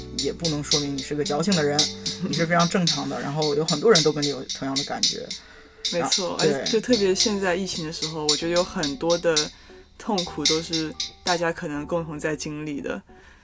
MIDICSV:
0, 0, Header, 1, 2, 480
1, 0, Start_track
1, 0, Tempo, 541028
1, 161, Time_signature, 4, 2, 24, 8
1, 10140, End_track
2, 0, Start_track
2, 0, Title_t, "Drums"
2, 164, Note_on_c, 9, 54, 48
2, 253, Note_off_c, 9, 54, 0
2, 395, Note_on_c, 9, 54, 52
2, 484, Note_off_c, 9, 54, 0
2, 633, Note_on_c, 9, 54, 92
2, 722, Note_off_c, 9, 54, 0
2, 872, Note_on_c, 9, 54, 32
2, 961, Note_off_c, 9, 54, 0
2, 1115, Note_on_c, 9, 54, 32
2, 1204, Note_off_c, 9, 54, 0
2, 1348, Note_on_c, 9, 54, 49
2, 1436, Note_off_c, 9, 54, 0
2, 1586, Note_on_c, 9, 54, 85
2, 1674, Note_off_c, 9, 54, 0
2, 1826, Note_on_c, 9, 54, 50
2, 1915, Note_off_c, 9, 54, 0
2, 2068, Note_on_c, 9, 54, 46
2, 2156, Note_off_c, 9, 54, 0
2, 2304, Note_on_c, 9, 54, 48
2, 2393, Note_off_c, 9, 54, 0
2, 2547, Note_on_c, 9, 54, 96
2, 2636, Note_off_c, 9, 54, 0
2, 3033, Note_on_c, 9, 54, 36
2, 3122, Note_off_c, 9, 54, 0
2, 3268, Note_on_c, 9, 54, 52
2, 3356, Note_off_c, 9, 54, 0
2, 3506, Note_on_c, 9, 54, 83
2, 3595, Note_off_c, 9, 54, 0
2, 3748, Note_on_c, 9, 54, 47
2, 3837, Note_off_c, 9, 54, 0
2, 3988, Note_on_c, 9, 54, 50
2, 4076, Note_off_c, 9, 54, 0
2, 4224, Note_on_c, 9, 54, 50
2, 4313, Note_off_c, 9, 54, 0
2, 4464, Note_on_c, 9, 54, 92
2, 4552, Note_off_c, 9, 54, 0
2, 4707, Note_on_c, 9, 54, 36
2, 4796, Note_off_c, 9, 54, 0
2, 5188, Note_on_c, 9, 54, 49
2, 5276, Note_off_c, 9, 54, 0
2, 5427, Note_on_c, 9, 54, 84
2, 5515, Note_off_c, 9, 54, 0
2, 5670, Note_on_c, 9, 54, 45
2, 5759, Note_off_c, 9, 54, 0
2, 5909, Note_on_c, 9, 54, 41
2, 5997, Note_off_c, 9, 54, 0
2, 6147, Note_on_c, 9, 54, 42
2, 6236, Note_off_c, 9, 54, 0
2, 6387, Note_on_c, 9, 54, 82
2, 6476, Note_off_c, 9, 54, 0
2, 6878, Note_on_c, 9, 54, 26
2, 6967, Note_off_c, 9, 54, 0
2, 7116, Note_on_c, 9, 54, 43
2, 7205, Note_off_c, 9, 54, 0
2, 7353, Note_on_c, 9, 54, 68
2, 7442, Note_off_c, 9, 54, 0
2, 7595, Note_on_c, 9, 54, 41
2, 7684, Note_off_c, 9, 54, 0
2, 7834, Note_on_c, 9, 54, 41
2, 7923, Note_off_c, 9, 54, 0
2, 8073, Note_on_c, 9, 54, 44
2, 8162, Note_off_c, 9, 54, 0
2, 8307, Note_on_c, 9, 54, 85
2, 8396, Note_off_c, 9, 54, 0
2, 9030, Note_on_c, 9, 54, 44
2, 9119, Note_off_c, 9, 54, 0
2, 9275, Note_on_c, 9, 54, 68
2, 9363, Note_off_c, 9, 54, 0
2, 9518, Note_on_c, 9, 54, 42
2, 9607, Note_off_c, 9, 54, 0
2, 9758, Note_on_c, 9, 54, 41
2, 9847, Note_off_c, 9, 54, 0
2, 9999, Note_on_c, 9, 54, 41
2, 10087, Note_off_c, 9, 54, 0
2, 10140, End_track
0, 0, End_of_file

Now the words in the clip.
也不能说明你是个矫情的人，你是非常正常的。然后有很多人都跟你有同样的感觉，没错，而且就特别现在疫情的时候，我觉得有很多的痛苦都是大家可能共同在经历的。